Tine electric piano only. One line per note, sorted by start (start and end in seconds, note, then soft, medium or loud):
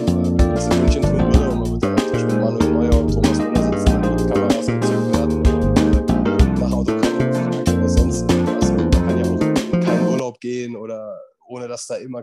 0.00 0.35 A#3 medium
0.00 0.35 D4 medium
0.00 0.35 F4 medium
0.00 0.35 A4 medium
0.00 0.35 D5 medium
0.39 1.13 A#3 medium
0.39 1.13 D4 medium
0.39 1.13 F4 medium
0.39 1.13 A4 medium
0.39 1.02 D5 medium
0.39 0.55 G5 medium
0.56 0.70 F5 medium
0.72 1.01 E5 medium
1.03 1.32 D5 medium
1.19 1.34 A#3 medium
1.19 1.34 D4 medium
1.19 1.34 F4 medium
1.19 1.34 A4 medium
1.19 1.34 C5 medium
1.96 2.55 A#3 medium
1.96 2.56 D#4 medium
1.96 2.56 G4 medium
1.96 2.56 G#4 medium
1.96 2.56 C5 medium
2.60 3.34 A#3 medium
2.60 3.34 D#4 medium
2.60 3.34 G4 medium
2.60 3.34 G#4 medium
2.60 3.34 A#4 medium
3.39 3.98 A#3 medium
3.39 3.98 D#4 medium
3.39 3.98 G4 medium
3.39 3.98 G#4 medium
3.39 3.98 D#5 medium
4.03 4.76 A#3 medium
4.03 4.76 D#4 medium
4.03 4.76 G4 medium
4.03 4.76 G#4 medium
4.03 4.76 C5 medium
4.81 5.40 A#3 medium
4.81 5.41 D#4 medium
4.81 5.41 G4 medium
4.81 5.40 G#4 medium
4.81 5.40 C5 medium
5.46 6.19 A#3 medium
5.46 6.19 D#4 medium
5.46 6.19 G4 medium
5.46 6.19 G#4 medium
5.46 6.19 C5 medium
6.25 6.40 A#3 medium
6.25 6.40 D#4 medium
6.25 6.40 G4 medium
6.25 6.40 G#4 medium
6.25 6.40 A#4 medium
7.04 7.62 A#3 medium
7.04 7.62 D4 medium
7.04 7.62 F4 medium
7.04 7.62 A4 medium
7.04 7.62 C5 medium
7.68 8.41 A#3 medium
7.68 8.41 D4 medium
7.68 8.41 F4 medium
7.68 8.41 A4 medium
7.68 8.41 C5 medium
8.47 8.93 A#3 medium
8.47 8.93 D4 medium
8.47 8.94 F4 medium
8.47 8.93 A4 medium
8.47 8.93 C5 medium
9.09 9.82 A3 medium
9.09 9.82 D#4 medium
9.09 9.82 F4 medium
9.09 9.82 F#4 medium
9.09 9.82 C5 medium
9.87 10.20 A3 medium
9.87 10.20 D#4 medium
9.87 10.20 F4 medium
9.87 10.20 F#4 medium
9.87 10.20 C5 medium